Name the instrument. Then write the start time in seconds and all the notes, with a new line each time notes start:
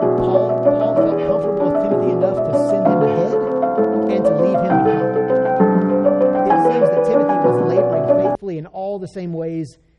felt piano
Already playing: E2 D4 G#4 D5 E5
0.02 B2 G#4
0.17 B2
0.33 D5
0.49 E5
0.65 D4 D5
0.81 E5
0.96 E2 D5
1.11 G#4
1.28 D5
1.44 G#4
1.60 D4 D5
1.74 E5
1.91 B2 G#4
2.06 B2
2.21 D5
2.37 E5
2.53 D4 D5
2.69 E5
2.85 D2 F5
3.01 A4
3.17 C5
3.32 A4
3.47 C4 C5
3.62 F5
3.77 A2 A4
3.93 A2
4.09 C5
4.24 D5
4.39 C4 C5
4.54 F5
4.70 C2 G5
4.85 A4
5.00 C5
5.15 A4
5.30 C4 C5
5.45 G5
5.59 G2 A4
5.75 G2
5.90 C5
6.05 D5
6.20 C4 C5
6.35 G5
6.50 E2 G#5
6.65 B4
6.81 D5
6.96 B4
7.13 D4 D5
7.29 G#5
7.44 B2 B4
7.60 B2
7.76 D5
7.92 E5
8.08 D4 D5
8.25 G#5